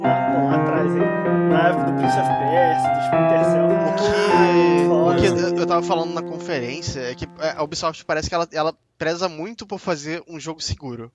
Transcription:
<<
  \new Staff \with { instrumentName = "Grand piano" } { \time 4/4 \key c \phrygian \tempo 4 = 49 f''4 ees''8 f''8 g''16 aes''16 g''16 f''16 e''4 | <c' f' a''>1 | }
  \new Staff \with { instrumentName = "Grand piano" } { \clef bass \time 4/4 \key c \phrygian c16 des16 ees16 f16 g16 f16 ees16 des16 c4 e16 f16 g16 aes16 | f1 | }
>>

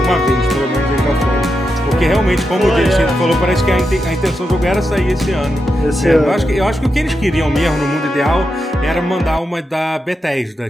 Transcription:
<<
  \new Staff \with { instrumentName = "String section" } { \time 4/4 \key gis \minor \tempo 4 = 128 <ais' cis'' fis'' cis'''>1 | <b' dis'' gis'' dis'''>1 | <b dis' gis' dis''>1~ | <b dis' gis' dis''>1 |
r1 | }
  \new Staff \with { instrumentName = "Grand piano" } { \time 4/4 \key gis \minor <ais cis' fis' ais'>8 <ais cis' fis' ais'>8 <ais cis' fis' ais'>8 <ais cis' fis' cis''>8 <ais cis' fis' gis'>8 <ais cis' fis' ais'>8 <ais cis' fis' ais'>8 <ais cis' fis' ais'>8 | <b dis' gis' b'>8 <b dis' gis' ais'>8 <b dis' gis' ais'>8 <b dis' gis' b'>8 <b dis' gis' b'>8 <b dis' gis' b'>8 <b dis' gis' b'>8 <b dis' gis' b'>8 | r1 | r1 |
<b cis' fis' b'>8 <b cis' fis' b'>8 <b cis' fis' b'>8 <b cis' fis' gis'>8 <b cis' fis' cis''>8 <b cis' fis' b'>8 <b cis' fis' b'>8 <b cis' fis' cis''>8 | }
  \new Staff \with { instrumentName = "Grand piano" } { \clef bass \time 4/4 \key gis \minor ais,4 r2. | b,4. r2 r8 | r4. <dis gis b>4. <dis gis b>8 r8 | <dis gis b>1 |
r1 | }
  \new Staff \with { instrumentName = "Cello" } { \time 4/4 \key gis \minor fis'4 dis'8 cis'8 dis'8 cis'4 ais8 | b2. r4 | r1 | r2. e'8 dis'8 |
cis'2 b8 b4 ais8 | }
  \new Staff \with { instrumentName = "Clean electric guitar" } { \time 4/4 \key gis \minor <ais cis' fis' ais'>8 <cis' fis' ais'>8 <ais cis' fis' ais'>4 <ais cis' fis' ais'>8 <cis' fis' ais'>8 <ais cis' fis' ais'>8 <cis' fis' ais'>8 | <b, dis gis b dis' b'>8 <gis b dis' b'>8 <b, dis gis b dis' b'>4 <gis b dis' b'>8 <gis b dis' b'>8 <b, dis gis b dis' b'>8 <gis b dis' b'>8 | r1 | r1 |
r1 | }
  \new Staff \with { instrumentName = "Fingered electric bass" } { \clef bass \time 4/4 \key gis \minor ais,,8 ais,,8. r16 ais,,8 ais,,8 ais,8 ais,,8 ais,,8 | b,,8 b,,8. r16 b,,8 b,,8 b,8 b,,8 ais,,8 | b,,8 b,,8. r16 b,,8 b,,8 b,8 b,,8 ais,,8 | b,,8 b,,8. r16 b,,8 b,,8 b,8 b,,8 ais,,8 |
r1 | }
  \new DrumStaff \with { instrumentName = "Drums" } \drummode { \time 4/4 hh8 <hh bd>8 <hh sn>8 hh8 <hh bd>8 <hh bd>8 <hh sn>8 <hho sn>8 | <hh bd>8 <hh bd>8 <hh sn>8 hh8 <hh bd>8 hh8 <hh sn>8 <hho toml>16 tomfh16 | <cymc hh bd>16 hh16 hh16 hh16 <hh sn>8 <hh bd>16 hh16 hh8 <hh bd>16 hh16 <hh sn>8 <hh sn>16 hh16 | bd4 r8 bd8 r8 bd8 sn16 tommh16 toml16 tomfh16 |
<cymc bd>4 r8 bd8 r8 bd8 r8 bd8 | }
>>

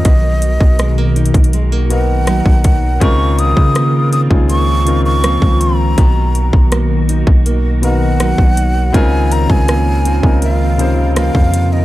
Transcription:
<<
  \new Staff \with { instrumentName = "Flute" } { \time 4/4 \key des \major \tempo 4 = 81 ees''2~ ees''16 r16 ges''4. | des'''8 ees'''4 ees'''8 des'''8. des'''8. bes''8~ | bes''4 r4. ges''4. | aes''8 bes''16 aes''4~ aes''16 f''4 f''8. ees''16 | }
  \new Staff \with { instrumentName = "Ambient pad" } { \time 4/4 \key des \major << { <ces ges' bes'>1 | <c' f'>1 | <ces ges'>1 | <c' f' bes'>1 | } \\ { ees1~ | ees1~ | ees1~ | ees1 | } >> }
  \new Staff \with { instrumentName = "Grand piano" } { \time 4/4 \key des \major r2 r8 <ces ces' ees' bes'>4. | <des c' ees' f' bes'>4. r16 <des c' ees' f' aes'>8. <des c' ees' f' bes'>4. | r2 r8 <ces ces' ees' bes'>4. | <des c' ees' f' bes'>4. r16 <des c' ees' f' bes'>8. <c des ees' f' c''>4. | }
  \new Staff \with { instrumentName = "Nylon-string guitar" } { \time 4/4 \key des \major ces4 aes16 bes16 ees'8 aes16 bes8. <ges bes ees'>4 | des4 bes8 c'8 bes4 <f bes c'>4 | ces4 bes8 ees'8 bes4 <ges bes ees'>4 | des4 bes8 c'8 bes4 <f bes c'>4 | }
  \new Staff \with { instrumentName = "808-style bass" } { \clef bass \time 4/4 \key des \major ces,8. ces,4 ces,4. ces,8. | des,8. des4 des,4. des,8. | ces,8. ces,4 ces,4. ces,8. | des,8. des,4 des,4. f,8. | }
  \new DrumStaff \with { instrumentName = "Drums" } \drummode { \time 4/4 <hh bd>8 hh16 bd16 <hh ss>8 hh32 hh32 <hh bd>32 hh32 hh8 hh8 <hh ss>16 bd16 <hh bd>8 | <hh bd>8 hh16 bd16 <hh ss>8 hh16 bd16 hh8 hh8 <hh ss>16 bd16 hh8 | <hh bd>8 hh16 bd16 <hh ss>8 hh16 bd16 hh8 hh8 <hh ss>16 bd16 hh8 | <hh bd>8 hh16 bd16 <hh ss>8 hh16 bd16 hh8 hh8 <hh ss>16 bd16 hh8 | }
>>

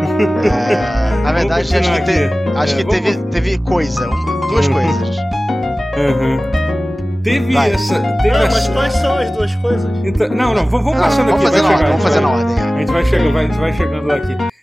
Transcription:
<<
  \new Staff \with { instrumentName = "Grand piano" } { \time 4/4 \key bes \minor \tempo 4 = 199 <ges ges' ges''>4 <bes bes' des''>4 <c' c'' ees''>8 <c' c'' ees''>4 <aes aes' bes'>8 | r4. f''8 ges''8 f''8 ees''8 des''8 | c''2 r2 | r4 ees'''8 c'''8 des'''8 c'''8 bes''8 aes''8 |
bes''8 des''8 f''8 aes''8 ges''8 f''8 ees''8 des''8 | c''8 bes'8 des''8 ees''8 des''4. r8 | r4. bes''8 aes''8 f''8 ges''8 e''8 | f''8 aes'8 c''8 f''8 ges''2~ |
ges''4 r2. | r8 <aes aes' aes''>4 <des' des'' des'''>4 <ges' ges'' ges'''>4 <bes bes' bes''>8 | <ges ges' ges''>8 <bes bes' bes''>4 <aes aes' aes''>4 <c' c'' c'''>4 <bes bes' bes''>8~ | <bes bes' bes''>8 <aes aes' aes''>4 <des' des'' des'''>4 <ges' ges'' ges'''>4 <bes bes' bes''>8 | }
  \new Staff \with { instrumentName = "Grand piano" } { \clef bass \time 4/4 \key bes \minor r1 | <des aes c'>4. r8 <f ges des'>2 | <f aes bes>4. r8 <ges bes c'>4. r8 | <des aes c'>4. r8 <f ges des'>2 |
<f aes bes>8 r4. <ges bes c'>8 r4. | <des aes c'>2 <f ges des'>4. r8 | <f aes bes>4. r8 <ges bes c'>8 r4. | <aes c' des'>2 <ges des' f'>8 r4. |
<f aes bes>4. r8 <bes c' ges'>8 r4. | r1 | r1 | r1 | }
  \new Staff \with { instrumentName = "Trombone" } { \time 4/4 \key bes \minor ees'4. des'8 c'4 r4 | r1 | r1 | r1 |
r1 | r1 | r1 | r1 |
r1 | c'8 des'4. ees'4. aes8~ | aes8 bes4 c'4 r4. | r1 | }
  \new Staff \with { instrumentName = "Upright bass" } { \clef bass \time 4/4 \key bes \minor ges,4. aes,4 c,8 bes,,4~ | bes,,4. ees,4. ges,4~ | ges,4. aes,4. bes,,4~ | bes,,4. ees,4. ges,4~ |
ges,4. aes,4 c,8 bes,,4~ | bes,,4. ees,4. ges,4~ | ges,4. aes,4. bes,,4~ | bes,,4. ees,4. ges,4~ |
ges,4. aes,4 c,8 bes,,4~ | bes,,4. ees,4. ges,4~ | ges,4. aes,4 c,8 bes,,4~ | bes,,4. ees,4. ges,4 | }
>>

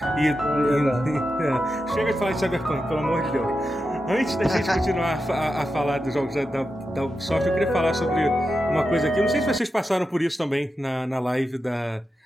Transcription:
<<
  \new Staff \with { instrumentName = "Flute" } { \time 6/8 \key e \major \tempo 4. = 51 r2. | r2. | r2. | cis''8 b'8 fis''8 e''8 dis''4 | }
  \new Staff \with { instrumentName = "Grand piano" } { \time 6/8 \key e \major <fis'' fis'''>8 <e'' e'''>4 <e'' e'''>8 <b' b''>8 <cis'' cis'''>8~ | <cis'' cis'''>8 <dis'' dis'''>8 <b' b''>8 <gis' gis''>8 <fis' fis''>8 <e' e''>8 | <fis' fis''>4. r4. | r2. | }
  \new Staff \with { instrumentName = "Grand piano" } { \time 6/8 \key e \major a,,8 a8 c'8 e'8 a8 e,8 | b,,8 a8 cis'8 e'8 a8 fis,8 | b,,8 a8 cis'8 e'8 a8 fis,8 | <e,, e,>16 fis'16 b16 gis16 fis'16 b16 gis'16 fis'16 b16 a16 b16 gis16 | }
>>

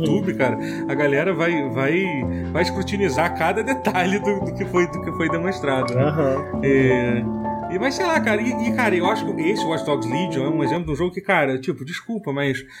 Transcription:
<<
  \new Staff \with { instrumentName = "Felt piano" } { \time 6/8 \key a \major \tempo 4. = 56 << { r8 a''16 r2 r16 | r8 a''16 r2 r16 | r8 cis'''16 r4 r16 <d''' cis''''>4 | r8 a''16 r2 r16 |
r8 a''16 r2 r16 | } \\ { cis''16 e'16 cis''16 e16 e'16 <cis'' a''>16 e''16 e'16 <cis'' a''>16 e16 e'16 <cis'' a''>16 | c''16 g'16 c''16 c16 g'16 <c'' a''>16 g''16 g'16 <c'' a''>16 c16 g'16 <c'' a''>16 | d''16 fis'16 d''16 fis,16 fis'16 <d'' cis'''>16 fis''16 fis'16 <d'' cis'''>16 fis,16 fis'16 <d'' cis'''>16 | d''16 f'16 d''16 a,16 f'16 <d'' a''>16 f''16 f'16 <d'' a''>16 a,16 f'16 <d'' a''>16 |
cis''16 e'16 cis''16 e16 e'16 <cis'' a''>16 e''16 e'16 <cis'' a''>16 e16 e'16 <cis'' a''>16 | } >> }
  \new Staff \with { instrumentName = "Felt piano" } { \clef bass \time 6/8 \key a \major a,8 cis'4 r4. | f,8 c'4 r4. | b,,8 d'4 r4. | d,8 d'4 r4. |
a,8 cis'4 r4. | }
>>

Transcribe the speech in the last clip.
YouTube, cara, a galera vai, vai, vai escrutinizar cada detalhe do, do, que, foi, do que foi demonstrado. né? Aham. É, e, mas sei lá, cara, e, e, cara, eu acho que esse Watch Dogs Legion é um exemplo de um jogo que, cara, tipo, desculpa, mas